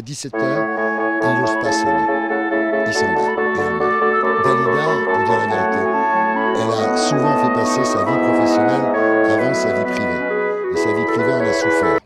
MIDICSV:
0, 0, Header, 1, 6, 480
1, 0, Start_track
1, 0, Key_signature, 3, "major"
1, 0, Tempo, 434468
1, 375, Time_signature, 3, 2, 24, 8
1, 3248, Tempo, 426439
1, 6125, Key_signature, 4, "major"
1, 9008, Tempo, 447427
1, 11888, Tempo, 434153
1, 13260, End_track
2, 0, Start_track
2, 0, Title_t, "Flute"
2, 0, Program_c, 0, 73
2, 370, Note_on_c, 0, 76, 51
2, 741, Note_on_c, 0, 78, 45
2, 758, Note_off_c, 0, 76, 0
2, 850, Note_on_c, 0, 80, 58
2, 867, Note_off_c, 0, 78, 0
2, 1325, Note_off_c, 0, 80, 0
2, 1332, Note_on_c, 0, 81, 56
2, 1690, Note_off_c, 0, 81, 0
2, 1701, Note_on_c, 0, 83, 51
2, 1818, Note_off_c, 0, 83, 0
2, 1823, Note_on_c, 0, 81, 53
2, 2291, Note_on_c, 0, 80, 59
2, 2308, Note_off_c, 0, 81, 0
2, 2540, Note_on_c, 0, 78, 52
2, 2557, Note_off_c, 0, 80, 0
2, 2775, Note_on_c, 0, 76, 56
2, 2791, Note_off_c, 0, 78, 0
2, 3244, Note_off_c, 0, 76, 0
2, 3251, Note_on_c, 0, 81, 54
2, 3625, Note_on_c, 0, 83, 49
2, 3642, Note_off_c, 0, 81, 0
2, 3743, Note_on_c, 0, 85, 65
2, 3760, Note_off_c, 0, 83, 0
2, 4204, Note_off_c, 0, 85, 0
2, 4210, Note_on_c, 0, 86, 67
2, 4563, Note_off_c, 0, 86, 0
2, 4575, Note_on_c, 0, 88, 55
2, 4692, Note_on_c, 0, 86, 65
2, 4709, Note_off_c, 0, 88, 0
2, 5172, Note_on_c, 0, 85, 70
2, 5189, Note_off_c, 0, 86, 0
2, 5409, Note_on_c, 0, 83, 62
2, 5426, Note_off_c, 0, 85, 0
2, 5647, Note_off_c, 0, 83, 0
2, 5660, Note_on_c, 0, 81, 71
2, 6131, Note_on_c, 0, 78, 67
2, 6148, Note_off_c, 0, 81, 0
2, 6487, Note_off_c, 0, 78, 0
2, 6510, Note_on_c, 0, 80, 61
2, 6616, Note_on_c, 0, 81, 72
2, 6632, Note_off_c, 0, 80, 0
2, 7092, Note_on_c, 0, 83, 76
2, 7109, Note_off_c, 0, 81, 0
2, 7448, Note_off_c, 0, 83, 0
2, 7454, Note_on_c, 0, 85, 66
2, 7506, Note_off_c, 0, 85, 0
2, 7577, Note_on_c, 0, 78, 67
2, 7927, Note_off_c, 0, 78, 0
2, 7944, Note_on_c, 0, 80, 65
2, 7994, Note_off_c, 0, 80, 0
2, 8061, Note_on_c, 0, 81, 75
2, 8325, Note_off_c, 0, 81, 0
2, 8541, Note_on_c, 0, 85, 78
2, 8904, Note_on_c, 0, 87, 58
2, 8921, Note_off_c, 0, 85, 0
2, 8998, Note_off_c, 0, 87, 0
2, 9005, Note_on_c, 0, 83, 74
2, 9070, Note_off_c, 0, 83, 0
2, 9239, Note_on_c, 0, 80, 61
2, 9473, Note_off_c, 0, 80, 0
2, 9483, Note_on_c, 0, 78, 71
2, 9830, Note_off_c, 0, 78, 0
2, 9839, Note_on_c, 0, 76, 54
2, 9954, Note_off_c, 0, 76, 0
2, 9961, Note_on_c, 0, 75, 58
2, 10312, Note_off_c, 0, 75, 0
2, 10317, Note_on_c, 0, 73, 55
2, 10438, Note_on_c, 0, 76, 66
2, 10454, Note_off_c, 0, 73, 0
2, 10931, Note_on_c, 0, 75, 54
2, 10948, Note_off_c, 0, 76, 0
2, 11651, Note_off_c, 0, 75, 0
2, 12367, Note_on_c, 0, 76, 45
2, 12850, Note_on_c, 0, 80, 46
2, 12867, Note_off_c, 0, 76, 0
2, 13260, Note_off_c, 0, 80, 0
2, 13260, End_track
3, 0, Start_track
3, 0, Title_t, "Oboe"
3, 0, Program_c, 1, 68
3, 376, Note_on_c, 1, 73, 41
3, 611, Note_off_c, 1, 73, 0
3, 618, Note_on_c, 1, 73, 36
3, 854, Note_off_c, 1, 73, 0
3, 861, Note_on_c, 1, 73, 35
3, 1091, Note_off_c, 1, 73, 0
3, 1097, Note_on_c, 1, 73, 36
3, 1333, Note_off_c, 1, 73, 0
3, 1340, Note_on_c, 1, 73, 40
3, 1568, Note_off_c, 1, 73, 0
3, 1574, Note_on_c, 1, 73, 35
3, 1813, Note_off_c, 1, 73, 0
3, 1818, Note_on_c, 1, 69, 40
3, 2042, Note_off_c, 1, 69, 0
3, 2048, Note_on_c, 1, 69, 35
3, 2276, Note_off_c, 1, 69, 0
3, 2283, Note_on_c, 1, 69, 37
3, 2523, Note_off_c, 1, 69, 0
3, 2529, Note_on_c, 1, 69, 37
3, 2765, Note_off_c, 1, 69, 0
3, 2772, Note_on_c, 1, 69, 39
3, 3003, Note_off_c, 1, 69, 0
3, 3009, Note_on_c, 1, 69, 37
3, 3243, Note_off_c, 1, 69, 0
3, 3254, Note_on_c, 1, 69, 41
3, 3489, Note_off_c, 1, 69, 0
3, 3494, Note_on_c, 1, 69, 38
3, 3717, Note_off_c, 1, 69, 0
3, 3723, Note_on_c, 1, 69, 37
3, 3961, Note_off_c, 1, 69, 0
3, 3973, Note_on_c, 1, 69, 35
3, 4206, Note_off_c, 1, 69, 0
3, 4214, Note_on_c, 1, 69, 39
3, 4447, Note_off_c, 1, 69, 0
3, 4453, Note_on_c, 1, 69, 42
3, 4688, Note_off_c, 1, 69, 0
3, 4696, Note_on_c, 1, 69, 47
3, 4929, Note_off_c, 1, 69, 0
3, 4944, Note_on_c, 1, 69, 40
3, 5172, Note_off_c, 1, 69, 0
3, 5179, Note_on_c, 1, 69, 42
3, 5408, Note_off_c, 1, 69, 0
3, 5415, Note_on_c, 1, 69, 40
3, 5642, Note_off_c, 1, 69, 0
3, 5649, Note_on_c, 1, 69, 46
3, 5882, Note_off_c, 1, 69, 0
3, 5897, Note_on_c, 1, 69, 42
3, 6121, Note_off_c, 1, 69, 0
3, 6128, Note_on_c, 1, 73, 47
3, 7377, Note_off_c, 1, 73, 0
3, 7568, Note_on_c, 1, 75, 53
3, 8981, Note_off_c, 1, 75, 0
3, 9011, Note_on_c, 1, 76, 48
3, 9479, Note_on_c, 1, 75, 47
3, 9495, Note_off_c, 1, 76, 0
3, 9946, Note_off_c, 1, 75, 0
3, 9952, Note_on_c, 1, 73, 47
3, 10435, Note_on_c, 1, 71, 45
3, 10451, Note_off_c, 1, 73, 0
3, 10927, Note_off_c, 1, 71, 0
3, 10932, Note_on_c, 1, 71, 42
3, 11637, Note_off_c, 1, 71, 0
3, 11894, Note_on_c, 1, 83, 38
3, 12126, Note_off_c, 1, 83, 0
3, 12133, Note_on_c, 1, 83, 35
3, 12366, Note_off_c, 1, 83, 0
3, 12373, Note_on_c, 1, 83, 33
3, 12609, Note_off_c, 1, 83, 0
3, 12623, Note_on_c, 1, 83, 33
3, 12852, Note_off_c, 1, 83, 0
3, 12857, Note_on_c, 1, 83, 36
3, 13087, Note_off_c, 1, 83, 0
3, 13098, Note_on_c, 1, 83, 36
3, 13260, Note_off_c, 1, 83, 0
3, 13260, End_track
4, 0, Start_track
4, 0, Title_t, "Clarinet"
4, 0, Program_c, 2, 71
4, 365, Note_on_c, 2, 64, 43
4, 594, Note_off_c, 2, 64, 0
4, 601, Note_on_c, 2, 64, 35
4, 845, Note_off_c, 2, 64, 0
4, 852, Note_on_c, 2, 64, 36
4, 1085, Note_off_c, 2, 64, 0
4, 1092, Note_on_c, 2, 64, 34
4, 1330, Note_off_c, 2, 64, 0
4, 1337, Note_on_c, 2, 64, 39
4, 1575, Note_off_c, 2, 64, 0
4, 1589, Note_on_c, 2, 64, 35
4, 1815, Note_off_c, 2, 64, 0
4, 1821, Note_on_c, 2, 64, 42
4, 2055, Note_off_c, 2, 64, 0
4, 2064, Note_on_c, 2, 64, 35
4, 2286, Note_off_c, 2, 64, 0
4, 2293, Note_on_c, 2, 64, 39
4, 2528, Note_off_c, 2, 64, 0
4, 2542, Note_on_c, 2, 64, 39
4, 2757, Note_off_c, 2, 64, 0
4, 2764, Note_on_c, 2, 64, 39
4, 3001, Note_off_c, 2, 64, 0
4, 3008, Note_on_c, 2, 64, 39
4, 3243, Note_off_c, 2, 64, 0
4, 3248, Note_on_c, 2, 66, 43
4, 3486, Note_off_c, 2, 66, 0
4, 3492, Note_on_c, 2, 66, 39
4, 3727, Note_off_c, 2, 66, 0
4, 3738, Note_on_c, 2, 66, 39
4, 3969, Note_off_c, 2, 66, 0
4, 3981, Note_on_c, 2, 66, 40
4, 4210, Note_off_c, 2, 66, 0
4, 4216, Note_on_c, 2, 66, 44
4, 4443, Note_off_c, 2, 66, 0
4, 4450, Note_on_c, 2, 66, 39
4, 4677, Note_off_c, 2, 66, 0
4, 4683, Note_on_c, 2, 66, 46
4, 4912, Note_off_c, 2, 66, 0
4, 4918, Note_on_c, 2, 66, 40
4, 5158, Note_off_c, 2, 66, 0
4, 5166, Note_on_c, 2, 66, 45
4, 5401, Note_off_c, 2, 66, 0
4, 5407, Note_on_c, 2, 66, 43
4, 5641, Note_off_c, 2, 66, 0
4, 5655, Note_on_c, 2, 66, 47
4, 5885, Note_off_c, 2, 66, 0
4, 5891, Note_on_c, 2, 66, 43
4, 6123, Note_off_c, 2, 66, 0
4, 6130, Note_on_c, 2, 54, 49
4, 6255, Note_on_c, 2, 57, 43
4, 6272, Note_off_c, 2, 54, 0
4, 6362, Note_on_c, 2, 61, 45
4, 6379, Note_off_c, 2, 57, 0
4, 6484, Note_on_c, 2, 66, 45
4, 6501, Note_off_c, 2, 61, 0
4, 6609, Note_on_c, 2, 61, 48
4, 6626, Note_off_c, 2, 66, 0
4, 6722, Note_on_c, 2, 57, 44
4, 6739, Note_off_c, 2, 61, 0
4, 6841, Note_on_c, 2, 54, 47
4, 6858, Note_off_c, 2, 57, 0
4, 6965, Note_on_c, 2, 57, 46
4, 6982, Note_off_c, 2, 54, 0
4, 7086, Note_on_c, 2, 61, 50
4, 7103, Note_off_c, 2, 57, 0
4, 7208, Note_on_c, 2, 66, 48
4, 7225, Note_off_c, 2, 61, 0
4, 7322, Note_on_c, 2, 61, 50
4, 7339, Note_off_c, 2, 66, 0
4, 7456, Note_on_c, 2, 57, 43
4, 7473, Note_off_c, 2, 61, 0
4, 7571, Note_off_c, 2, 57, 0
4, 7576, Note_on_c, 2, 57, 52
4, 7708, Note_on_c, 2, 59, 46
4, 7725, Note_off_c, 2, 57, 0
4, 7822, Note_on_c, 2, 63, 46
4, 7839, Note_off_c, 2, 59, 0
4, 7951, Note_on_c, 2, 66, 47
4, 7968, Note_off_c, 2, 63, 0
4, 8070, Note_on_c, 2, 63, 53
4, 8087, Note_off_c, 2, 66, 0
4, 8190, Note_on_c, 2, 59, 47
4, 8207, Note_off_c, 2, 63, 0
4, 8308, Note_on_c, 2, 57, 49
4, 8324, Note_off_c, 2, 59, 0
4, 8427, Note_on_c, 2, 59, 49
4, 8444, Note_off_c, 2, 57, 0
4, 8545, Note_on_c, 2, 63, 50
4, 8562, Note_off_c, 2, 59, 0
4, 8666, Note_on_c, 2, 66, 47
4, 8683, Note_off_c, 2, 63, 0
4, 8787, Note_on_c, 2, 63, 51
4, 8804, Note_off_c, 2, 66, 0
4, 8907, Note_on_c, 2, 59, 44
4, 8924, Note_off_c, 2, 63, 0
4, 9012, Note_off_c, 2, 59, 0
4, 9019, Note_on_c, 2, 64, 53
4, 9782, Note_off_c, 2, 64, 0
4, 9964, Note_on_c, 2, 64, 49
4, 10441, Note_on_c, 2, 59, 42
4, 10457, Note_off_c, 2, 64, 0
4, 10923, Note_off_c, 2, 59, 0
4, 10930, Note_on_c, 2, 59, 48
4, 11301, Note_on_c, 2, 61, 45
4, 11317, Note_off_c, 2, 59, 0
4, 11404, Note_off_c, 2, 61, 0
4, 11410, Note_on_c, 2, 68, 62
4, 11777, Note_on_c, 2, 66, 47
4, 11793, Note_off_c, 2, 68, 0
4, 11891, Note_on_c, 2, 68, 54
4, 11908, Note_off_c, 2, 66, 0
4, 12253, Note_off_c, 2, 68, 0
4, 12258, Note_on_c, 2, 69, 47
4, 12379, Note_on_c, 2, 71, 54
4, 12395, Note_off_c, 2, 69, 0
4, 12604, Note_off_c, 2, 71, 0
4, 12611, Note_on_c, 2, 73, 51
4, 12854, Note_on_c, 2, 71, 57
4, 12870, Note_off_c, 2, 73, 0
4, 13087, Note_on_c, 2, 69, 52
4, 13103, Note_off_c, 2, 71, 0
4, 13260, Note_off_c, 2, 69, 0
4, 13260, End_track
5, 0, Start_track
5, 0, Title_t, "French horn"
5, 0, Program_c, 3, 60
5, 372, Note_on_c, 3, 57, 41
5, 599, Note_off_c, 3, 57, 0
5, 605, Note_on_c, 3, 57, 39
5, 847, Note_off_c, 3, 57, 0
5, 858, Note_on_c, 3, 57, 39
5, 1093, Note_off_c, 3, 57, 0
5, 1103, Note_on_c, 3, 57, 33
5, 1332, Note_off_c, 3, 57, 0
5, 1339, Note_on_c, 3, 57, 36
5, 1576, Note_off_c, 3, 57, 0
5, 1583, Note_on_c, 3, 57, 36
5, 1817, Note_off_c, 3, 57, 0
5, 1826, Note_on_c, 3, 57, 40
5, 2051, Note_off_c, 3, 57, 0
5, 2058, Note_on_c, 3, 57, 39
5, 2292, Note_off_c, 3, 57, 0
5, 2296, Note_on_c, 3, 57, 41
5, 2530, Note_off_c, 3, 57, 0
5, 2538, Note_on_c, 3, 57, 34
5, 2765, Note_off_c, 3, 57, 0
5, 2772, Note_on_c, 3, 57, 37
5, 2997, Note_off_c, 3, 57, 0
5, 3004, Note_on_c, 3, 57, 39
5, 3240, Note_off_c, 3, 57, 0
5, 3247, Note_on_c, 3, 57, 41
5, 3485, Note_off_c, 3, 57, 0
5, 3491, Note_on_c, 3, 57, 37
5, 3727, Note_off_c, 3, 57, 0
5, 3736, Note_on_c, 3, 57, 38
5, 3968, Note_off_c, 3, 57, 0
5, 3975, Note_on_c, 3, 57, 37
5, 4207, Note_off_c, 3, 57, 0
5, 4216, Note_on_c, 3, 57, 42
5, 4448, Note_off_c, 3, 57, 0
5, 4456, Note_on_c, 3, 57, 42
5, 4689, Note_off_c, 3, 57, 0
5, 4695, Note_on_c, 3, 57, 45
5, 4921, Note_off_c, 3, 57, 0
5, 4928, Note_on_c, 3, 57, 42
5, 5163, Note_off_c, 3, 57, 0
5, 5174, Note_on_c, 3, 57, 45
5, 5405, Note_off_c, 3, 57, 0
5, 5413, Note_on_c, 3, 57, 40
5, 5639, Note_off_c, 3, 57, 0
5, 5646, Note_on_c, 3, 57, 43
5, 5881, Note_off_c, 3, 57, 0
5, 5895, Note_on_c, 3, 57, 42
5, 6125, Note_off_c, 3, 57, 0
5, 6137, Note_on_c, 3, 57, 49
5, 7525, Note_off_c, 3, 57, 0
5, 7573, Note_on_c, 3, 59, 54
5, 8819, Note_off_c, 3, 59, 0
5, 9010, Note_on_c, 3, 59, 52
5, 9959, Note_on_c, 3, 57, 46
5, 9975, Note_off_c, 3, 59, 0
5, 10429, Note_off_c, 3, 57, 0
5, 10436, Note_on_c, 3, 54, 47
5, 10917, Note_off_c, 3, 54, 0
5, 10930, Note_on_c, 3, 54, 46
5, 11636, Note_off_c, 3, 54, 0
5, 11891, Note_on_c, 3, 64, 38
5, 12128, Note_off_c, 3, 64, 0
5, 12136, Note_on_c, 3, 64, 34
5, 12371, Note_off_c, 3, 64, 0
5, 12378, Note_on_c, 3, 64, 38
5, 12605, Note_off_c, 3, 64, 0
5, 12611, Note_on_c, 3, 64, 33
5, 12847, Note_off_c, 3, 64, 0
5, 12856, Note_on_c, 3, 64, 38
5, 13084, Note_off_c, 3, 64, 0
5, 13090, Note_on_c, 3, 64, 38
5, 13260, Note_off_c, 3, 64, 0
5, 13260, End_track
6, 0, Start_track
6, 0, Title_t, "Bassoon"
6, 0, Program_c, 4, 70
6, 363, Note_on_c, 4, 45, 41
6, 475, Note_off_c, 4, 45, 0
6, 601, Note_on_c, 4, 45, 39
6, 713, Note_off_c, 4, 45, 0
6, 845, Note_on_c, 4, 45, 41
6, 956, Note_off_c, 4, 45, 0
6, 1076, Note_on_c, 4, 45, 37
6, 1189, Note_off_c, 4, 45, 0
6, 1325, Note_on_c, 4, 45, 41
6, 1437, Note_off_c, 4, 45, 0
6, 1572, Note_on_c, 4, 45, 40
6, 1682, Note_off_c, 4, 45, 0
6, 1819, Note_on_c, 4, 49, 43
6, 1927, Note_off_c, 4, 49, 0
6, 2057, Note_on_c, 4, 49, 41
6, 2165, Note_off_c, 4, 49, 0
6, 2296, Note_on_c, 4, 49, 41
6, 2403, Note_off_c, 4, 49, 0
6, 2538, Note_on_c, 4, 49, 41
6, 2644, Note_off_c, 4, 49, 0
6, 2776, Note_on_c, 4, 49, 42
6, 2882, Note_off_c, 4, 49, 0
6, 3008, Note_on_c, 4, 49, 44
6, 3116, Note_off_c, 4, 49, 0
6, 3257, Note_on_c, 4, 50, 43
6, 3364, Note_off_c, 4, 50, 0
6, 3490, Note_on_c, 4, 50, 46
6, 3598, Note_off_c, 4, 50, 0
6, 3732, Note_on_c, 4, 50, 45
6, 3839, Note_off_c, 4, 50, 0
6, 3968, Note_on_c, 4, 50, 42
6, 4076, Note_off_c, 4, 50, 0
6, 4211, Note_on_c, 4, 50, 46
6, 4319, Note_off_c, 4, 50, 0
6, 4455, Note_on_c, 4, 50, 44
6, 4562, Note_off_c, 4, 50, 0
6, 4692, Note_on_c, 4, 42, 48
6, 4800, Note_off_c, 4, 42, 0
6, 4939, Note_on_c, 4, 42, 49
6, 5044, Note_off_c, 4, 42, 0
6, 5174, Note_on_c, 4, 42, 49
6, 5280, Note_off_c, 4, 42, 0
6, 5407, Note_on_c, 4, 42, 45
6, 5515, Note_off_c, 4, 42, 0
6, 5637, Note_on_c, 4, 42, 50
6, 5747, Note_off_c, 4, 42, 0
6, 5883, Note_on_c, 4, 42, 49
6, 5991, Note_off_c, 4, 42, 0
6, 6124, Note_on_c, 4, 45, 50
6, 8962, Note_off_c, 4, 45, 0
6, 9014, Note_on_c, 4, 44, 55
6, 9963, Note_on_c, 4, 45, 48
6, 9979, Note_off_c, 4, 44, 0
6, 10443, Note_on_c, 4, 47, 45
6, 10459, Note_off_c, 4, 45, 0
6, 11652, Note_off_c, 4, 47, 0
6, 11895, Note_on_c, 4, 40, 40
6, 12319, Note_off_c, 4, 40, 0
6, 12371, Note_on_c, 4, 40, 42
6, 12795, Note_off_c, 4, 40, 0
6, 12853, Note_on_c, 4, 40, 46
6, 13260, Note_off_c, 4, 40, 0
6, 13260, End_track
0, 0, End_of_file